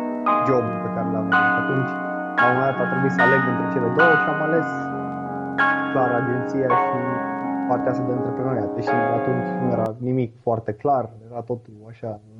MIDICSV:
0, 0, Header, 1, 2, 480
1, 0, Start_track
1, 0, Tempo, 1050788
1, 130, Time_signature, 4, 2, 24, 8
1, 1092, Tempo, 1073345
1, 2532, Tempo, 1094891
1, 4395, End_track
2, 0, Start_track
2, 0, Title_t, "Grand piano"
2, 0, Program_c, 0, 0
2, 0, Control_c, 0, 64, 127
2, 0, Note_on_c, 0, 47, 42
2, 0, Note_on_c, 0, 56, 40
2, 0, Note_on_c, 0, 59, 42
2, 0, Note_on_c, 0, 63, 43
2, 0, Note_on_c, 0, 71, 62
2, 0, Note_on_c, 0, 76, 64
2, 0, Note_on_c, 0, 80, 64
2, 0, Note_on_c, 0, 82, 66
2, 0, Note_on_c, 0, 83, 81
2, 0, Note_on_c, 0, 85, 64
2, 0, Note_on_c, 0, 88, 82
2, 71, Note_off_c, 0, 59, 0
2, 112, Note_off_c, 0, 76, 0
2, 113, Note_off_c, 0, 82, 0
2, 113, Note_off_c, 0, 85, 0
2, 120, Note_on_c, 0, 87, 83
2, 125, Note_off_c, 0, 80, 0
2, 125, Note_on_c, 0, 80, 61
2, 126, Note_on_c, 0, 75, 62
2, 127, Note_on_c, 0, 84, 65
2, 129, Note_on_c, 0, 39, 53
2, 130, Note_off_c, 0, 88, 0
2, 133, Note_off_c, 0, 63, 0
2, 139, Note_off_c, 0, 71, 0
2, 139, Control_c, 0, 64, 0
2, 141, Note_off_c, 0, 83, 0
2, 142, Note_off_c, 0, 47, 0
2, 143, Note_off_c, 0, 56, 0
2, 201, Control_c, 0, 64, 127
2, 294, Note_on_c, 0, 54, 39
2, 454, Note_on_c, 0, 61, 43
2, 551, Note_off_c, 0, 54, 0
2, 593, Note_off_c, 0, 75, 0
2, 593, Note_off_c, 0, 80, 0
2, 594, Note_off_c, 0, 84, 0
2, 601, Note_off_c, 0, 87, 0
2, 602, Note_on_c, 0, 90, 88
2, 608, Note_on_c, 0, 78, 70
2, 608, Note_on_c, 0, 84, 69
2, 608, Note_on_c, 0, 87, 71
2, 611, Note_on_c, 0, 63, 46
2, 710, Note_off_c, 0, 61, 0
2, 768, Note_on_c, 0, 66, 49
2, 866, Note_off_c, 0, 63, 0
2, 934, Note_on_c, 0, 63, 46
2, 1025, Note_off_c, 0, 66, 0
2, 1070, Note_off_c, 0, 78, 0
2, 1070, Note_off_c, 0, 84, 0
2, 1070, Note_off_c, 0, 87, 0
2, 1072, Note_off_c, 0, 39, 0
2, 1086, Note_off_c, 0, 90, 0
2, 1086, Note_on_c, 0, 92, 97
2, 1089, Note_on_c, 0, 85, 72
2, 1091, Note_on_c, 0, 80, 74
2, 1092, Note_on_c, 0, 89, 72
2, 1095, Note_on_c, 0, 46, 43
2, 1188, Note_off_c, 0, 63, 0
2, 1253, Note_on_c, 0, 54, 44
2, 1350, Note_off_c, 0, 46, 0
2, 1412, Note_on_c, 0, 61, 44
2, 1434, Note_off_c, 0, 85, 0
2, 1435, Note_off_c, 0, 80, 0
2, 1436, Note_off_c, 0, 89, 0
2, 1448, Note_on_c, 0, 94, 90
2, 1450, Note_off_c, 0, 92, 0
2, 1450, Note_on_c, 0, 90, 71
2, 1453, Note_on_c, 0, 82, 71
2, 1454, Note_on_c, 0, 87, 72
2, 1511, Note_off_c, 0, 54, 0
2, 1573, Note_on_c, 0, 63, 46
2, 1672, Note_off_c, 0, 61, 0
2, 1739, Note_on_c, 0, 66, 46
2, 1799, Note_off_c, 0, 90, 0
2, 1800, Note_off_c, 0, 82, 0
2, 1801, Note_off_c, 0, 87, 0
2, 1807, Note_on_c, 0, 90, 93
2, 1810, Note_on_c, 0, 84, 70
2, 1811, Note_on_c, 0, 78, 74
2, 1811, Note_on_c, 0, 87, 72
2, 1815, Note_off_c, 0, 94, 0
2, 1833, Note_off_c, 0, 63, 0
2, 1899, Note_on_c, 0, 63, 50
2, 1995, Note_off_c, 0, 66, 0
2, 2058, Note_off_c, 0, 63, 0
2, 2059, Note_on_c, 0, 30, 54
2, 2065, Control_c, 0, 64, 0
2, 2146, Control_c, 0, 64, 127
2, 2219, Note_on_c, 0, 56, 42
2, 2375, Note_on_c, 0, 61, 44
2, 2468, Note_off_c, 0, 56, 0
2, 2508, Note_off_c, 0, 84, 0
2, 2508, Note_off_c, 0, 87, 0
2, 2509, Note_off_c, 0, 78, 0
2, 2520, Note_on_c, 0, 92, 93
2, 2524, Note_on_c, 0, 80, 68
2, 2525, Note_off_c, 0, 90, 0
2, 2526, Note_on_c, 0, 89, 73
2, 2528, Note_on_c, 0, 63, 47
2, 2528, Note_on_c, 0, 85, 69
2, 2626, Note_off_c, 0, 61, 0
2, 2686, Note_on_c, 0, 68, 48
2, 2783, Note_off_c, 0, 63, 0
2, 2848, Note_on_c, 0, 63, 45
2, 2946, Note_off_c, 0, 68, 0
2, 2991, Note_off_c, 0, 80, 0
2, 2992, Note_off_c, 0, 89, 0
2, 2993, Note_off_c, 0, 85, 0
2, 2994, Note_off_c, 0, 30, 0
2, 3006, Note_off_c, 0, 92, 0
2, 3009, Note_on_c, 0, 85, 84
2, 3013, Note_on_c, 0, 78, 65
2, 3014, Note_on_c, 0, 73, 64
2, 3015, Note_on_c, 0, 82, 62
2, 3017, Note_on_c, 0, 37, 44
2, 3109, Note_off_c, 0, 63, 0
2, 3175, Note_on_c, 0, 56, 44
2, 3272, Note_off_c, 0, 37, 0
2, 3333, Note_on_c, 0, 61, 43
2, 3428, Note_off_c, 0, 56, 0
2, 3473, Note_off_c, 0, 78, 0
2, 3474, Note_off_c, 0, 73, 0
2, 3474, Note_off_c, 0, 82, 0
2, 3488, Note_off_c, 0, 85, 0
2, 3489, Note_on_c, 0, 63, 48
2, 3584, Note_off_c, 0, 61, 0
2, 3651, Note_on_c, 0, 68, 44
2, 3743, Note_off_c, 0, 63, 0
2, 3807, Note_on_c, 0, 63, 46
2, 3905, Note_off_c, 0, 68, 0
2, 3961, Note_on_c, 0, 80, 78
2, 3964, Note_on_c, 0, 73, 64
2, 3965, Note_on_c, 0, 68, 62
2, 3965, Note_on_c, 0, 77, 64
2, 3966, Note_on_c, 0, 32, 51
2, 3968, Note_off_c, 0, 63, 0
2, 3975, Control_c, 0, 64, 0
2, 4064, Control_c, 0, 64, 127
2, 4135, Note_on_c, 0, 54, 41
2, 4288, Note_on_c, 0, 60, 42
2, 4389, Note_off_c, 0, 54, 0
2, 4395, Note_off_c, 0, 32, 0
2, 4395, Note_off_c, 0, 60, 0
2, 4395, Note_off_c, 0, 68, 0
2, 4395, Note_off_c, 0, 73, 0
2, 4395, Note_off_c, 0, 77, 0
2, 4395, Note_off_c, 0, 80, 0
2, 4395, End_track
0, 0, End_of_file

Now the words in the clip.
jobul pe care îl aveam. Și atunci, la un moment dat, a trebuit să aleg între cele două și am ales clar agenția și partea asta de antreprenoriat. Deși atunci nu era nimic foarte clar, era totul așa,